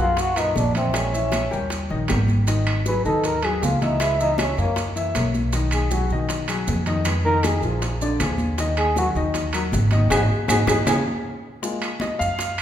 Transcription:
Already playing: upright piano F#3 F#4
0.00 upright bass F#2, trombone F4, upright piano F#5
0.17 trombone F#4, high bongo, high conga, high timbale, maracas
0.36 upright piano A#2 A#4 B4, trombone D#4, high bongo, high conga, high timbale, claves, maracas
0.55 upright bass A#1, trombone D4, high bongo, low bongo, high conga, maracas
0.75 upright piano E3 E4 E5, trombone C4, high bongo, high conga, high timbale, maracas
0.93 upright piano G#3 G#4 A#4, trombone C#4, high bongo, high conga, high timbale, claves, maracas
1.13 upright piano E3 E4 E5, high conga, maracas
1.32 high bongo, high conga, high timbale, claves, maracas
1.51 upright bass D#2, upright piano G3 G4 A#4, high bongo, maracas
1.70 high bongo, high conga, high timbale, maracas
1.90 upright bass A#1, upright piano D#3 D#4 D#5, high bongo, high conga
2.08 upright bass G#1, upright piano G3 G4 A#4, high bongo, low bongo, high conga, high timbale, low timbale, claves, maracas
2.28 high bongo, high conga, maracas
2.47 upright piano D#3 D#4 D#5, high bongo, high conga, high timbale, maracas
2.66 high conga, high timbale, claves
2.86 upright piano F#3 F#4 G#4, trombone B4, high bongo, high conga, maracas
3.05 upright bass D#2, upright piano D#3 D#4 D#5, trombone A4, high bongo, maracas
3.24 trombone A#4, high bongo, high conga, high timbale, maracas
3.43 upright piano F#3 F#4 G#4, trombone G#4, high bongo, high conga, high timbale, claves
3.62 upright bass C#2, trombone F4, high bongo, low bongo, high conga, low timbale, maracas
3.82 upright piano E3 E4 E5, trombone D#4, high bongo, high conga, high timbale, maracas
4.00 upright piano G#3 G#4 B4, trombone E4, high bongo, high timbale, claves, maracas
4.20 upright piano E3 E4 E5, trombone D#4, high conga, maracas
4.38 trombone C#4, high bongo, high conga, high timbale, claves, maracas
4.57 upright bass F#2, upright piano A#3 A#4 C#5, trombone A#3, high bongo, maracas
4.76 high bongo, high conga, high timbale, maracas
4.96 upright piano E3 E4 E5, high bongo, high conga, maracas
5.14 upright bass B1, upright piano A#3 A#4 C#5, high bongo, low bongo, high conga, high timbale, claves, maracas
5.34 high bongo, high conga, maracas
5.53 upright piano D#3 D#4 D#5, high bongo, high conga, high timbale, maracas
5.71 trombone G#4, high conga, high timbale, claves, maracas
5.91 upright piano F#3 F#4 G#4, trombone F#4, high bongo, high conga, maracas
6.10 upright bass B2, upright piano D#3 D#4 D#5, high bongo, maracas
6.29 high bongo, high conga, high timbale, maracas
6.48 upright piano F#3 F#4 G#4, high bongo, high conga, high timbale, claves, maracas
6.67 upright bass F2, high bongo, low bongo, high conga, maracas
6.86 upright piano D#3 D#4 D#5, high bongo, high conga, high timbale, maracas
7.05 upright piano G#3 G#4 B4, high bongo, high conga, high timbale, claves, maracas
7.25 upright piano D#3 D#4 D#5, trombone A#4, high conga
7.43 trombone G#4, high bongo, high conga, high timbale, claves, maracas
7.62 upright bass A#1, upright piano F3 F4 G#4, high bongo, maracas
7.82 high bongo, high conga, high timbale, maracas
8.01 upright piano D3 D4 D5, high bongo, high conga, maracas
8.20 upright bass D#2, upright piano F3 F4 G#4, high bongo, low bongo, high conga, high timbale, claves, maracas
8.38 high bongo, high conga, maracas
8.58 upright piano D#3 D#4 D#5, high bongo, high conga, high timbale, maracas
8.77 trombone G#4, high conga, high timbale, claves
8.96 upright piano F#3 F#4 A#4, trombone F#4, high bongo, high conga, maracas
9.15 upright bass D#2, upright piano D#3 D#4 D#5, high bongo, maracas
9.34 high bongo, high conga, high timbale, maracas
9.53 upright piano F#3 F#4 A#4, high bongo, high conga, high timbale, claves, maracas
9.72 upright bass G#1, high bongo, low bongo, high conga, maracas
9.91 upright piano D#3 D#4 D#5, high bongo, high conga, high timbale, maracas
10.10 upright bass G#1, upright piano D#4 F#4 G#4, trombone G#4, low bongo, high conga, high timbale, claves, maracas
10.48 upright bass G#1, upright piano D#4 F#4 G#4, trombone G#4, low bongo, high conga, high timbale, claves, maracas
10.67 upright bass G#1, upright piano D#4 F#4 G#4, trombone G#4, low bongo, high conga, high timbale, claves, maracas
10.86 upright bass C#2, upright piano C#4 F4 G#4, trombone G#4, low bongo, high conga, high timbale, claves, maracas
11.62 upright piano G#3 A#3 F4, high bongo, high conga, maracas
11.82 high bongo, high conga, high timbale, claves, maracas
12.00 upright piano D#5, high bongo, high conga, high timbale, maracas
12.19 upright bass F#2, upright piano F5, high bongo, high conga, maracas
12.38 high bongo, high conga, high timbale, maracas
12.58 high conga, high timbale, claves

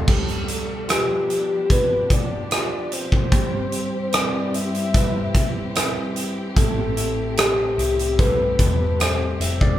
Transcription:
Already playing: grand piano A3 F5
0.08 string section B2 F3 D4 G4, grand piano G3, soft synth lead A4, kick, crash
0.28 closed hi-hat
0.48 closed hi-hat
0.88 grand piano F4 G4 B4, soft synth lead G4, cross-stick, closed hi-hat
1.30 closed hi-hat
1.70 grand piano F4 G4 B4, soft synth lead B4, kick, closed hi-hat
2.10 soft synth lead D5, kick, closed hi-hat
2.51 grand piano F4 G4 D5, cross-stick, closed hi-hat
2.92 soft synth lead C5, closed hi-hat
3.12 kick
3.32 string section G2 E3 G3 C4, grand piano G3, kick, closed hi-hat
3.72 closed hi-hat
4.12 grand piano C4 E4 B4, soft synth lead D5, cross-stick, closed hi-hat
4.54 soft synth lead E5, closed hi-hat
4.75 closed hi-hat
4.94 grand piano C4 E4 B4, kick, closed hi-hat
5.35 kick, closed hi-hat
5.75 grand piano C4 E4 B4, cross-stick, closed hi-hat
6.16 closed hi-hat
6.56 fingered electric bass A1, clean electric guitar A2, string section A3 C4, grand piano A3, soft synth lead A4, kick, closed hi-hat
6.97 clean electric guitar E4, closed hi-hat
7.37 grand piano G4 A4 C5, soft synth lead G4, clean electric guitar A4, cross-stick, closed hi-hat
7.78 fingered electric bass C2, clean electric guitar E4, closed hi-hat
7.99 closed hi-hat
8.18 clean electric guitar G3, grand piano C4 G4 A4, soft synth lead B4, kick, closed hi-hat
8.59 fingered electric bass E2, clean electric guitar A4, kick, closed hi-hat
9.00 clean electric guitar E4, grand piano G4 A4 C5, soft synth lead C5, cross-stick, closed hi-hat
9.40 fingered electric bass F1, clean electric guitar C4, soft synth lead E5, closed hi-hat
9.61 soft synth lead D5, kick

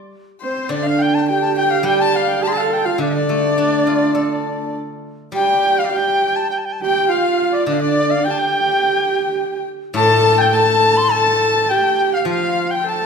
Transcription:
Already playing: guzheng G3
0.41 horsehead fiddle C4, erhu C5, dizi C5
0.69 guzheng D3, horsehead fiddle D4, erhu D5, dizi D5
0.83 erhu F5, dizi F5
0.99 erhu G5, dizi G5
1.15 dizi A5
1.28 horsehead fiddle G4, erhu G5, dizi G5
1.42 dizi A5
1.56 horsehead fiddle G4, dizi G5, erhu G5
1.70 dizi F5
1.83 guzheng G3, dizi G5, erhu G5
1.88 horsehead fiddle G4
2.00 dizi A5, erhu A5
2.15 dizi F5, erhu F5
2.28 dizi G5
2.43 horsehead fiddle A4, dizi A5, erhu A5
2.48 erhu C6
2.54 dizi F5, erhu A5
2.60 erhu F5
2.72 dizi G5, erhu G5
2.85 horsehead fiddle F4, dizi F5, erhu F5
2.98 guzheng D3, horsehead fiddle D4, dizi D5, erhu D5
3.29 guzheng A3
3.58 guzheng D4
3.87 guzheng F4
4.15 guzheng A4
5.32 guzheng G3, horsehead fiddle G4, dizi G5, erhu G5
5.79 dizi F5, erhu F5
5.85 erhu D5
5.89 erhu F5, dizi G5
5.94 horsehead fiddle G4, erhu G5
6.36 dizi A5
6.50 dizi G5
6.58 dizi A5
6.65 dizi G5
6.73 dizi A5
6.81 horsehead fiddle G4, dizi G5
6.86 erhu G5
7.08 horsehead fiddle F4, dizi F5, erhu F5
7.52 dizi D5
7.56 erhu D5
7.66 guzheng D3, horsehead fiddle D4, dizi D5, erhu D5
7.74 dizi F5
7.81 horsehead fiddle D4, dizi D5, erhu D5
8.10 dizi F5
8.24 horsehead fiddle G4, dizi G5, erhu G5
8.31 erhu A5
8.38 erhu G5
9.94 guzheng A2, horsehead fiddle A4, erhu A5
9.98 dizi A5
10.38 erhu G5, dizi G5
10.53 horsehead fiddle A4, erhu A5, dizi A5
10.97 dizi C6
11.11 horsehead fiddle A4, erhu A5, dizi A5
11.69 horsehead fiddle G4, dizi G5, erhu G5
12.14 dizi F5, erhu F5
12.25 guzheng F3, horsehead fiddle F4
12.30 dizi F5, erhu F5
12.71 dizi G5, erhu G5
12.85 horsehead fiddle A4, dizi A5, erhu A5

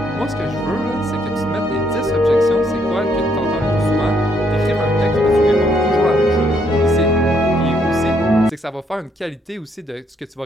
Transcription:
Already playing: double bass section G#1, cello section G#2, harp G#2 G#3 D#4 G#4 B4 D#5 B5, bassoon D#3, viola section B3, french horn section C#4, violin section B4 D#5, clarinet B4, oboe D#5, flute G#5
0.06 harp D#3
0.15 double bass section G#1, cello section G#2, harp G#3
0.33 harp G#3, french horn section B3, viola section B3, violin section B4 D#5
0.44 harp D#3
0.53 double bass section G1, harp G2, cello section G2, bassoon D#3, viola section A#3, french horn section A#3, clarinet A#4, violin section D#5, oboe D#5, flute A#5
0.63 harp G3
0.72 viola section A#3, harp A#3, violin section D#5
0.82 harp D#4
0.92 double bass section G1, cello section G2, french horn section C#4, harp A#4
1.01 harp D#4
1.10 viola section A#3, harp D#5, violin section D#5
1.20 harp A#5
1.30 double bass section G1, cello section G2, bassoon D#3, french horn section D#4, clarinet A#4, oboe D#5, harp D#5, flute A#5
1.40 harp A#4
1.49 viola section A#3, harp D#4, violin section D#5
1.60 harp G3
1.68 double bass section G1, cello section G2, bassoon D#3, harp A#3, french horn section G4, clarinet A#4, oboe D#5, flute A#5
1.79 harp G3
1.88 viola section A#3, harp A#3, violin section D#5
1.98 harp G3
2.06 double bass section G1, harp G2, cello section G2, bassoon D#3, french horn section A#4, clarinet C#5, oboe D#5, flute A#5
2.17 harp G3
2.26 viola section A#3, harp C#4, violin section C#5 D#5
2.36 harp D#4
2.46 double bass section G1, cello section G2, harp A#4
2.56 harp C#5
2.65 viola section A#3, french horn section D#4, violin section C#5 D#5, harp D#5
2.75 harp A#5
2.83 double bass section G1, cello section G2, bassoon D#3, french horn section G4, clarinet C#5, harp D#5, oboe D#5, flute A#5
2.94 harp C#5
3.03 viola section A#3, harp D#4, violin section C#5 D#5
3.14 harp G3
3.22 double bass section G1, cello section G2, harp C#4
3.32 harp G3
3.41 viola section A#3, harp C#4, french horn section E4, violin section C#5 D#5
3.52 harp G3
3.60 double bass section G#1, harp G#2, timpani G#2, cello section G#2, bassoon D#3, viola section G#3, french horn section D#4, violin section B4 D#5, clarinet B4, oboe D#5, flute G#5
3.71 harp D#3
3.79 viola section G#3, harp B3, violin section B4 D#5
3.90 harp D#4
3.98 double bass section G#1, cello section G#2, french horn section F#4, harp G#4
4.09 harp B4
4.18 viola section G#3, violin section B4 D#5, harp D#5
4.29 harp G#5
4.36 double bass section G#1, cello section G#2, bassoon D#3, french horn section G#4, clarinet B4, oboe D#5, harp D#5, flute G#5
4.48 harp B4
4.55 viola section G#3, harp D#4, violin section B4 D#5
4.67 harp D#3
4.75 double bass section G#1, cello section G#2, bassoon D#3, harp B3, clarinet B4, french horn section B4, oboe D#5, flute G#5
4.86 harp D#3
4.95 viola section G#3, harp B3, violin section B4 D#5
5.05 harp D#3
5.14 double bass section D#2, cello section D#2, harp D#3, bassoon F#3, french horn section G#4, clarinet C5, oboe D#5, flute G#5
5.24 harp D#4
5.33 viola section G#3, harp C4, violin section C5 F#5
5.43 harp F#4
5.52 double bass section D#2, cello section D#2, bassoon F#3, french horn section F#4, harp G#4, clarinet C5, oboe D#5, flute G#5
5.62 harp C5
5.71 viola section G#3, violin section C5 F#5, harp F#5
5.81 harp G#5
5.90 double bass section D#2, cello section D#2, bassoon F#3, french horn section G#4, clarinet C5, oboe D#5, harp F#5, flute G#5
6.01 harp C5
6.09 viola section G#3, harp F#4, violin section C5 F#5
6.19 harp D#4
6.28 cello section D#2, double bass section D#2, harp C4
6.39 harp D#4
6.48 viola section G#3, harp C4, french horn section A4, violin section C5 F#5
6.58 harp D#4
6.67 double bass section E1, cello section E2, harp E3, bassoon E3, viola section G#3, french horn section G#4, clarinet C#5, violin section C#5 E5, oboe E5, flute G#5
6.77 harp C#4
6.86 viola section G#3, harp E4, violin section C#5 E5
6.96 harp G#4
7.05 double bass section E1, cello section E2, harp C#5
7.15 harp E5
7.24 viola section G#3, french horn section E4, violin section C#5 E5, harp G#5
7.34 harp C#6
7.43 double bass section E1, cello section E2, french horn section F#4, harp G#5
7.53 harp E5
7.63 viola section G#3, harp G#4, violin section C#5 E5
7.71 harp C#4
7.81 double bass section E1, cello section E2, bassoon E3, harp E4, french horn section E4, clarinet C#5, oboe E5, flute G#5
7.91 harp C#4
8.01 viola section G#3, harp E4, violin section C#5 E5
8.10 harp C#4
8.20 double bass section A1, harp A2, cello section A2, bassoon E3, french horn section F#4, clarinet C#5, oboe E5, flute A5
8.30 harp E3
8.40 viola section A3, harp C#4, violin section C#5 E5

